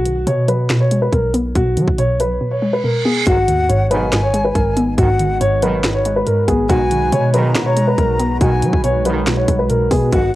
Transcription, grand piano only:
0.00 0.24 F#4 loud
0.27 0.45 C#5 medium
0.48 0.78 B4 medium
0.80 0.98 C#5 medium
1.02 1.11 B4 medium
1.13 1.31 A#4 medium
1.56 1.96 F#4 loud
1.98 2.16 C#5 medium
2.20 2.50 B4 medium
2.51 2.69 C#5 medium
2.73 2.82 B4 medium
2.84 3.02 A#4 medium
3.05 3.23 G#4 medium
3.27 3.67 F#4 loud
3.69 3.87 C#5 medium
3.91 4.21 B4 medium
4.23 4.41 C#5 medium
4.45 4.54 B4 medium
4.55 4.73 A#4 medium
4.98 5.38 F#4 loud
5.41 5.59 C#5 loud
5.63 5.93 B4 medium
5.95 6.13 C#5 medium
6.16 6.25 B4 medium
6.26 6.45 A#4 medium
6.48 6.66 G#4 medium
6.69 7.10 F#4 loud
7.12 7.30 C#5 medium
7.34 7.64 B4 medium
7.66 7.84 C#5 medium
7.88 7.97 B4 medium
7.98 8.16 A#4 medium
8.41 8.81 F#4 loud
8.84 9.02 C#5 medium
9.06 9.36 B4 medium
9.37 9.55 C#5 medium
9.59 9.68 B4 medium
9.70 9.88 A#4 medium
9.91 10.09 G#4 medium
10.13 10.35 F#4 loud

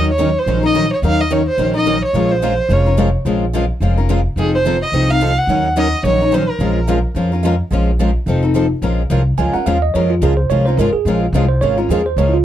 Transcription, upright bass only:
0.00 0.35 D#2 medium
0.46 0.91 A#1 medium
1.02 1.47 D#2 medium
1.58 2.02 A#1 medium
2.13 2.58 A#1 medium
2.69 3.14 F1 medium
3.25 3.70 A#1 medium
3.80 4.25 F1 medium
4.36 4.81 F1 medium
4.92 5.37 C2 medium
5.47 5.92 D#2 medium
6.03 6.48 A#1 medium
6.59 7.04 A#1 medium
7.15 7.59 F2 medium
7.71 8.15 A#1 medium
8.26 8.71 F1 medium
8.82 9.09 A#1 medium
9.10 9.37 C2 medium
9.38 9.53 C#2 medium
9.54 muted upright bass stroke soft
9.66 9.93 D#2 medium
9.95 10.21 F2 medium
10.22 10.49 C#2 medium
10.50 10.77 C2 medium
10.77 10.92 G#1 medium
10.93 muted upright bass stroke soft
11.05 11.32 A#1 medium
11.33 11.60 C2 medium
11.61 11.88 G#1 medium
11.89 12.16 D#2 medium
12.16 12.44 C#2 medium

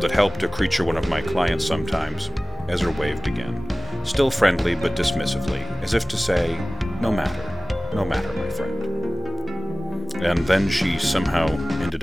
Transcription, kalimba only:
0.00 0.61 C5 loud
0.59 0.93 A#4 loud
0.92 1.26 G#4 medium
1.25 2.55 G4 medium
3.70 4.11 D#5 medium
4.14 4.80 C#5 medium
4.81 5.04 C#5 medium
5.03 6.33 F5 loud
7.03 7.72 D#5 loud
7.70 7.93 C5 loud
7.92 8.13 A#4 medium
8.14 8.37 A#4 medium
8.37 8.57 C5 medium
8.59 8.82 A#4 loud
8.81 9.04 G4 medium
9.03 9.26 F4 medium
9.26 9.88 E4 medium
10.37 11.05 G#3 medium
11.03 11.26 C4 medium
11.26 11.69 C#4 loud
11.70 11.91 C#4 loud

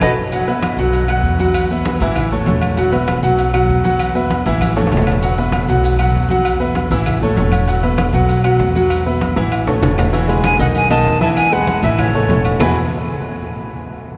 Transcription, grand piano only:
0.02 0.12 F#4 loud
0.02 0.12 A4 loud
0.02 0.12 B4 loud
0.33 0.45 F#3 medium
0.33 0.45 F#4 medium
0.33 0.46 F#5 medium
0.48 0.73 B3 medium
0.48 0.73 B4 medium
0.48 0.73 E5 medium
0.79 1.04 F#3 medium
0.79 1.04 F#4 medium
0.79 1.04 F#5 medium
1.09 1.34 F#3 medium
1.09 1.35 F#4 medium
1.09 1.35 F#5 loud
1.40 1.65 F#3 medium
1.40 1.65 F#4 loud
1.40 1.65 F#5 medium
1.71 1.96 B3 medium
1.71 1.96 B4 medium
1.71 1.96 E5 medium
2.02 2.27 E3 medium
2.02 2.27 E4 medium
2.02 2.27 E5 medium
2.32 2.44 A3 medium
2.32 2.44 A4 medium
2.32 2.45 C#5 medium
2.47 2.72 A3 medium
2.47 2.72 A4 medium
2.47 2.72 C#5 medium
2.78 2.90 F#3 medium
2.78 2.90 F#4 medium
2.78 2.91 F#5 medium
2.92 3.18 B3 medium
2.92 3.18 B4 medium
2.92 3.18 E5 medium
3.23 3.48 F#3 medium
3.23 3.48 F#4 medium
3.23 3.49 F#5 medium
3.53 3.79 F#3 loud
3.53 3.79 F#4 loud
3.53 3.79 F#5 loud
3.84 4.09 F#3 loud
3.84 4.10 F#4 medium
3.84 4.10 F#5 medium
4.15 4.40 B3 medium
4.15 4.41 B4 medium
4.15 4.41 E5 medium
4.46 4.71 E3 medium
4.46 4.71 E4 medium
4.46 4.72 E5 medium
4.76 4.89 A3 medium
4.76 4.89 A4 medium
4.76 4.89 C#5 medium
4.91 5.17 A3 medium
4.91 5.17 A4 medium
4.91 5.17 C#5 medium
5.22 5.35 F#3 medium
5.22 5.35 F#4 medium
5.22 5.35 F#5 medium
5.38 5.63 B3 medium
5.38 5.64 B4 medium
5.38 5.63 E5 medium
5.69 5.94 F#3 medium
5.69 5.94 F#4 medium
5.69 5.94 F#5 medium
6.00 6.25 F#3 medium
6.00 6.25 F#4 medium
6.00 6.25 F#5 loud
6.30 6.55 F#3 medium
6.30 6.55 F#4 medium
6.30 6.56 F#5 medium
6.60 6.85 B3 medium
6.60 6.86 B4 medium
6.60 6.86 E5 medium
6.91 7.17 E3 medium
6.91 7.17 E4 medium
6.91 7.17 E5 medium
7.22 7.35 A3 medium
7.22 7.35 A4 medium
7.22 7.35 C#5 medium
7.38 7.63 A3 medium
7.38 7.63 A4 medium
7.38 7.63 C#5 medium
7.68 7.81 F#3 medium
7.68 7.81 F#4 medium
7.68 7.81 F#5 medium
7.83 8.09 B3 medium
7.83 8.09 B4 medium
7.83 8.09 E5 medium
8.14 8.39 F#3 medium
8.14 8.39 F#4 medium
8.14 8.40 F#5 medium
8.44 8.70 F#3 loud
8.44 8.70 F#4 medium
8.44 8.70 F#5 medium
8.76 9.01 F#3 medium
8.76 9.01 F#4 medium
8.76 9.01 F#5 medium
9.06 9.31 B3 medium
9.06 9.32 B4 medium
9.06 9.32 E5 medium
9.36 9.62 E3 medium
9.36 9.62 E4 medium
9.36 9.62 E5 medium
9.67 9.80 A3 medium
9.67 9.80 A4 medium
9.67 9.80 C#5 medium
9.82 10.08 A3 medium
9.82 10.08 A4 medium
9.82 10.08 C#5 medium
10.13 10.26 E3 medium
10.13 10.26 E4 medium
10.13 10.26 E5 medium
10.28 10.54 G#3 medium
10.28 10.54 G#4 medium
10.28 10.54 B4 medium
10.59 10.85 D#3 medium
10.59 10.85 D#4 medium
10.59 10.85 D#5 medium
10.90 11.16 D#3 loud
10.90 11.16 D#4 loud
10.90 11.16 D#5 loud
11.21 11.46 E3 medium
11.21 11.47 E4 loud
11.21 11.47 E5 medium
11.52 11.77 G#3 medium
11.52 11.77 G#4 medium
11.52 11.78 B4 medium
11.84 12.09 E3 medium
11.84 12.09 E4 medium
11.84 12.09 E5 loud
12.15 12.27 A3 medium
12.15 12.27 A4 medium
12.15 12.27 C#5 medium
12.30 12.55 A3 medium
12.30 12.55 A4 medium
12.30 12.55 C#5 medium
12.60 12.74 E3 medium
12.60 12.74 B3 medium
12.60 12.75 E4 medium
12.60 12.75 F#4 medium
12.60 12.75 G#4 medium
12.60 12.75 B4 loud

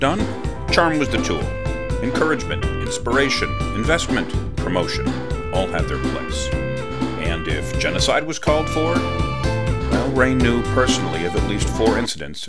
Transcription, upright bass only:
0.07 0.17 G2 medium
0.19 0.29 G2 medium
0.44 0.54 E2 medium
0.56 0.66 C2 medium
0.68 0.89 F1 medium
1.04 1.36 F1 medium
1.42 1.83 G1 medium
1.90 2.21 A1 medium
2.39 2.49 F1 medium
2.51 2.61 F1 medium
2.63 2.84 E1 loud
2.99 3.20 E1 medium
3.36 3.46 F1 medium
3.48 3.80 G1 medium
3.85 4.16 E1 medium
4.33 4.44 G1 medium
4.46 4.56 C#2 loud
4.58 4.79 C2 medium
4.94 5.15 C2 loud
5.30 5.41 D2 medium
5.43 5.75 E2 medium
5.79 6.11 C2 medium
6.28 6.39 D2 medium
6.40 6.51 C#2 medium
6.53 6.74 C2 loud
6.89 7.10 C2 medium
7.25 7.36 D2 medium
7.38 7.49 E2 medium
7.49 7.60 G1 medium
7.62 7.72 B1 medium
7.74 7.85 C2 medium
7.86 7.97 C2 medium
8.47 8.68 F1 loud
8.71 8.92 A1 medium
8.96 9.17 F1 loud
9.20 9.41 C2 loud
9.44 9.75 A1 loud
9.80 10.01 C2 loud
10.17 10.27 F1 medium
10.29 10.39 F1 medium
10.41 10.62 E1 loud
10.65 10.86 G1 loud
10.90 11.11 B1 loud
11.15 11.35 E2 medium
11.37 11.69 B1 loud
11.74 11.95 D2 medium

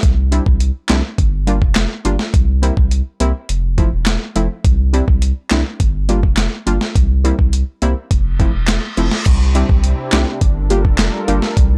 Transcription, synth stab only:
0.31 0.43 G3 medium
0.31 0.43 C4 medium
0.31 0.43 D4 medium
0.31 0.43 E4 loud
0.89 1.01 G3 medium
0.89 1.01 C4 medium
0.89 1.01 D4 medium
0.89 1.01 E4 loud
1.47 1.59 G3 medium
1.47 1.59 A#3 medium
1.47 1.59 D4 medium
1.47 1.59 F4 medium
2.05 2.16 G3 medium
2.05 2.16 A#3 medium
2.05 2.16 D4 medium
2.05 2.17 F4 medium
2.62 2.74 G3 medium
2.62 2.74 A#3 medium
2.62 2.74 C4 medium
2.62 2.74 E4 loud
3.20 3.32 G3 medium
3.20 3.32 A#3 medium
3.20 3.32 C4 medium
3.20 3.32 E4 loud
3.78 3.89 F3 medium
3.78 3.89 A3 medium
3.78 3.90 C4 medium
3.78 3.90 E4 loud
4.35 4.47 F3 medium
4.35 4.47 A3 medium
4.35 4.47 C4 medium
4.35 4.47 E4 medium
4.93 5.05 G3 medium
4.93 5.05 C4 medium
4.93 5.05 D4 medium
4.93 5.05 E4 loud
5.51 5.63 G3 medium
5.51 5.63 C4 medium
5.51 5.63 D4 medium
5.51 5.63 E4 loud
6.09 6.20 G3 medium
6.09 6.20 A#3 medium
6.09 6.20 D4 medium
6.09 6.20 F4 medium
6.66 6.78 G3 medium
6.66 6.78 A#3 medium
6.66 6.78 D4 medium
6.66 6.78 F4 loud
7.24 7.36 G3 medium
7.24 7.36 A#3 medium
7.24 7.36 C4 medium
7.24 7.36 E4 loud
7.82 7.93 G3 medium
7.82 7.93 A#3 medium
7.82 7.94 C4 medium
7.82 7.94 E4 loud
8.39 8.51 F3 medium
8.39 8.51 A3 medium
8.39 8.51 C4 medium
8.39 8.51 E4 medium
8.97 9.09 F3 medium
8.97 9.09 A3 medium
8.97 9.09 C4 medium
8.97 9.09 E4 medium
9.55 9.66 G3 medium
9.55 9.67 C4 medium
9.55 9.67 D4 medium
9.55 9.67 E4 medium
9.55 9.67 G4 loud
10.13 10.24 G3 medium
10.13 10.24 C4 medium
10.13 10.24 D4 medium
10.13 10.24 E4 medium
10.13 10.24 G4 loud
10.70 10.82 G3 medium
10.70 10.82 A#3 medium
10.70 10.82 D4 medium
10.70 10.82 F4 medium
10.70 10.82 G4 loud
11.28 11.39 G3 medium
11.28 11.39 A#3 medium
11.28 11.40 D4 medium
11.28 11.40 F4 medium
11.28 11.40 G4 medium

